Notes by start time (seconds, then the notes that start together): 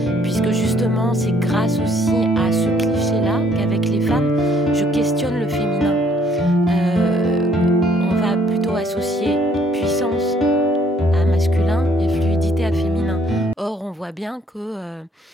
Already playing: B2 A3 D4
0.06 F3
0.35 A3
0.64 B2
1.21 F3
1.50 D4
1.78 A2
2.07 E4
2.36 E3
2.66 C4
2.94 A2
3.23 E4
3.51 E3
4.09 D3
4.38 F4
4.67 D4
4.95 D4
5.23 D3
5.52 F4
5.81 D4
6.38 F3
6.67 F4
6.96 A3
7.24 C4
7.53 F3
7.82 F4
8.11 A3
8.68 G3
8.97 B3
9.26 D4
9.54 D4
9.82 G3
10.12 B3
10.41 D4
10.99 E2
11.27 B3
11.56 E3
11.85 G3
12.13 E2
12.72 E3
12.99 B3
13.28 A2